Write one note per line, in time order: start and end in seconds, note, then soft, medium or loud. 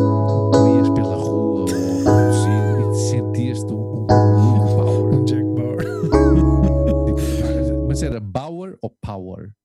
0.00 1.77 G#2 medium
0.00 0.38 C#4 medium
0.00 0.38 E4 medium
0.00 0.39 G#4 medium
0.00 0.39 B4 loud
0.53 1.35 C#4 medium
0.53 1.35 E4 medium
0.53 1.35 G#4 medium
0.53 1.35 B4 medium
2.06 4.06 G#2 medium
2.06 4.06 D#4 medium
2.06 4.06 F#4 medium
2.06 4.07 G#4 medium
2.06 4.07 B4 medium
4.09 6.09 G#2 medium
4.09 6.09 D#4 medium
4.09 6.09 F#4 medium
4.09 6.10 G#4 medium
4.09 6.10 B4 medium
6.12 8.12 C#2 medium
6.12 8.12 C#3 medium
6.12 8.12 D#4 medium
6.12 8.12 E4 medium
6.12 8.12 G#4 medium
6.12 8.12 C#5 medium